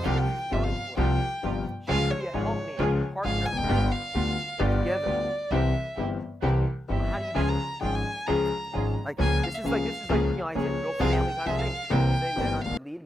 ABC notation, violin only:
X:1
M:4/4
L:1/16
Q:1/4=132
K:Cphr
V:1 name="Violin"
f g3 =e f3 g6 z2 | f2 d c d6 z2 f2 a g- | g2 f6 =d8 | =e4 z8 e4 |
a b3 g a3 b6 z2 | a2 f =e f6 z2 d4 | f g3 =e f3 g6 f2 |]